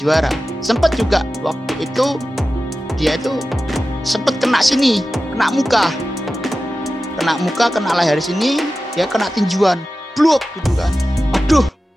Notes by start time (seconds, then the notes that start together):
Already playing: C2 C3 G3 C4 D#4, riser
0.14 C4, kick, closed hi-hat
0.31 snare, closed hi-hat
0.48 C2 F4, closed hi-hat
0.65 closed hi-hat
0.76 kick
0.83 C2, closed hi-hat
0.93 snare
1.00 C4, kick, closed hi-hat
1.34 C4, closed hi-hat
1.52 G1, closed hi-hat
1.69 C4, snare, closed hi-hat
1.86 closed hi-hat
1.96 snare
2.03 closed hi-hat
2.20 C4, closed hi-hat
2.38 kick, closed hi-hat
2.55 F4
2.72 closed hi-hat
2.90 kick, closed hi-hat
3.07 C4, snare, closed hi-hat
3.24 C2, closed hi-hat
3.41 C4, closed hi-hat
3.52 kick
3.59 closed hi-hat
3.69 snare
3.73 C4, kick, snare, closed hi-hat
4.10 closed hi-hat
4.28 G1 C4, snare, closed hi-hat
4.45 snare, closed hi-hat
4.62 C5, closed hi-hat
4.72 snare
4.79 A#1, closed hi-hat
4.96 D#4, closed hi-hat
5.14 C4, kick, closed hi-hat
5.48 closed hi-hat
5.65 C4, kick, closed hi-hat
5.83 snare, closed hi-hat
6.00 C2 F4, closed hi-hat
6.17 closed hi-hat
6.28 kick
6.34 C2, closed hi-hat
6.45 snare
6.51 C4, kick, closed hi-hat
6.86 C4, closed hi-hat
7.03 G1, closed hi-hat
7.21 C4, snare, closed hi-hat
7.38 closed hi-hat
7.48 snare
7.55 closed hi-hat
7.72 C4, closed hi-hat
7.90 kick, closed hi-hat
8.07 F4
8.24 closed hi-hat
8.41 kick, closed hi-hat
8.58 C4, snare, closed hi-hat
8.76 closed hi-hat
8.93 C4, closed hi-hat
9.03 kick
9.10 closed hi-hat
9.21 snare
10.31 high tom
10.41 snare
10.58 mid tom
10.65 C2 C4, kick, closed hi-hat, crash, sub drop
10.93 open hi-hat
11.00 closed hi-hat
11.17 G1 C4, open hi-hat
11.34 snare, closed hi-hat
11.52 C2 F4, closed hi-hat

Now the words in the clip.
juara. Sempat juga waktu itu dia itu sempat kena sini kena muka. Kena muka kena leher sini dia kena tinjuan. Blok gitu kan. Aduh